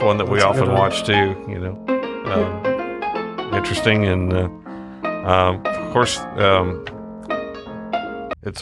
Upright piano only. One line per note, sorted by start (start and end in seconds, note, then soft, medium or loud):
0.11 0.44 A#1 medium
0.48 0.74 G#3 medium
0.48 0.75 A#3 soft
0.48 0.75 C#4 medium
0.87 1.19 F1 medium
0.87 1.20 F2 medium
1.24 1.50 G#3 medium
1.24 1.51 A#3 soft
1.24 1.51 C#4 medium
1.63 1.95 F1 medium
2.01 2.26 G#3 medium
2.01 2.27 A#3 soft
2.01 2.27 C#4 medium
2.38 2.70 F1 medium
2.76 3.01 G#3 medium
2.76 3.02 A#3 medium
2.76 3.02 C#4 medium
3.13 3.46 F2 medium
3.13 3.46 A3 medium
3.50 3.76 F3 medium
3.50 3.77 A3 medium
3.50 3.77 D#4 medium
3.88 4.21 C2 medium
4.26 4.52 F3 medium
4.26 4.53 A3 medium
4.26 4.53 D#4 medium
4.66 4.98 C2 medium
5.02 5.28 F3 medium
5.02 5.28 A3 medium
5.02 5.28 D#4 medium
5.40 5.72 C2 medium
5.77 6.03 F3 medium
5.77 6.03 A3 medium
5.77 6.03 D#4 medium
6.15 6.48 A#1 medium
6.52 6.78 G#3 medium
6.52 6.78 A#3 medium
6.52 6.78 C#4 medium
6.91 7.23 F1 medium
7.28 7.54 G#3 medium
7.28 7.54 A#3 medium
7.28 7.54 C#4 medium
7.66 7.98 F1 medium
8.03 8.29 G#3 medium
8.03 8.30 A#3 medium
8.03 8.30 C#4 medium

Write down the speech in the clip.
one that we That's a good often watch too. You know, um, interesting and uh, um, of course, um, it's